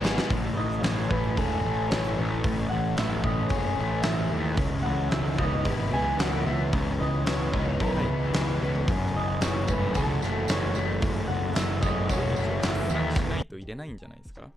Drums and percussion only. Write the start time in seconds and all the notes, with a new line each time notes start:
0.03 snare, tambourine
0.18 snare
0.30 kick, open hi-hat
0.83 snare, open hi-hat
1.11 kick
1.37 kick, open hi-hat
1.91 snare, open hi-hat
2.44 kick, open hi-hat
2.97 snare, open hi-hat
3.24 kick
3.50 kick, open hi-hat
4.03 snare, open hi-hat
4.57 kick, open hi-hat
5.11 snare, open hi-hat
5.39 kick
5.65 kick, open hi-hat
6.19 snare, open hi-hat
6.73 kick, open hi-hat
7.26 snare, open hi-hat
7.54 kick
7.80 kick, open hi-hat
8.34 snare, open hi-hat
8.88 kick, open hi-hat, tambourine
9.41 snare, open hi-hat, tambourine
9.67 kick, tambourine
9.94 kick, open hi-hat, tambourine
10.22 snare, tambourine
10.48 snare, open hi-hat, tambourine
10.75 tambourine
11.02 kick, open hi-hat, tambourine
11.55 snare, open hi-hat, tambourine
11.83 kick, tambourine
12.09 kick, open hi-hat, tambourine
12.36 tambourine
12.63 snare, open hi-hat, tambourine
12.90 tambourine
13.15 kick, open hi-hat, tambourine